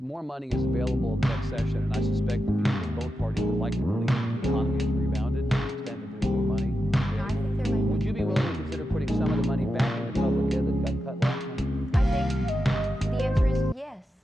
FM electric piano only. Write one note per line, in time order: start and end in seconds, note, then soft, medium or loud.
0.50 1.86 D#3 medium
0.50 1.87 G3 medium
0.50 1.87 A#3 medium
0.50 1.88 C4 medium
0.50 1.88 G4 medium
1.93 3.29 D#3 medium
1.93 3.30 G#3 medium
1.93 3.30 A#3 medium
1.93 3.30 C4 medium
1.93 3.31 G4 medium
3.36 4.36 F3 medium
3.36 4.37 G#3 medium
3.36 4.37 A#3 medium
3.36 4.37 D#4 medium
3.36 4.38 G#4 medium
4.42 6.15 F3 medium
4.42 6.15 G#3 medium
4.42 6.16 C4 medium
4.42 6.16 C#4 medium
4.42 6.16 G#4 medium
6.21 7.58 D#3 medium
6.21 7.58 G3 medium
6.21 7.58 A#3 medium
6.21 7.59 C4 medium
6.21 7.59 G4 medium
7.64 9.01 D#3 medium
7.64 9.01 G#3 medium
7.64 9.01 A#3 medium
7.64 9.02 C4 medium
7.64 9.02 G4 medium
9.07 10.08 F3 medium
9.07 10.08 G#3 medium
9.07 10.09 A#3 medium
9.07 10.09 D#4 medium
9.07 10.09 G#4 medium
10.14 11.86 F3 medium
10.14 11.87 G#3 medium
10.14 11.87 C4 medium
10.14 11.87 C#4 medium
10.14 11.88 G#4 loud
11.93 13.29 D#3 medium
11.93 13.30 G3 medium
11.93 13.30 A#3 medium
11.93 13.30 C4 medium
11.93 13.31 G4 medium
13.36 13.72 D#3 medium
13.36 13.72 G#3 medium
13.36 13.72 A#3 medium
13.36 13.72 C4 medium
13.36 13.72 G4 medium